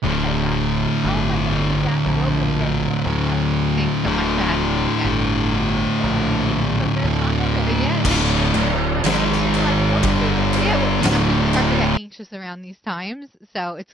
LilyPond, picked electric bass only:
\new Staff \with { instrumentName = "Picked electric bass" } { \clef bass \time 4/4 \key c \dorian \tempo 4 = 60 d,,4 g,,4 bes,,4 d,4 | d,,4 g,,4 bes,,4 d,4 | \key g \dorian d,,8 d,,8 gis,,4 g,,4 d,,4 | }